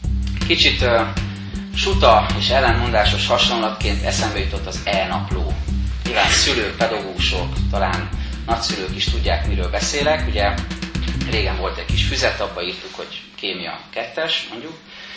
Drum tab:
CC |------------------------------|------------------------------|x-----------------------------|------------------------------|
HH |x--x--x--x--x--x--x--x--x--x--|x--x--x--x--x--x--x--x--x--x--|x--x--x--x--x--x--x--x--x--x--|x--x--x--x--x--x--x--x--x--x--|
SD |------o-----------o-----------|------o--------o--------------|------o-----o--o--o-----------|------o-----o-----o-----------|
BD |o--------o-----------------o--|o--o-----o--o--o--------------|o--------o--------------o--o--|o--------o--------------o--o--|

CC |------------------------------|------------------------------|---------x--------------------|
HH |x--x--x--x--x--x--x--x--x--x--|x--x--x--x--x--x--x--x--x--x--|------------------------------|
SD |---o--o-----o--o--o-----------|------o--o--------o-o-o-o-o-o-|o-----------------------------|
BD |o--------o--------------o--o--|o-----------o--o--------o-----|o--------o--------------------|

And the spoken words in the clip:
Kicsit uh, suta és ellenmondásos hasonlatként eszembe jutott az e-napló. Nyilván szülők, pedagógusok, talán nagyszülők is tudják, miről beszélek. Ugye régen volt egy kis füzet, abba írtuk, hogy kémia kettes, mondjuk,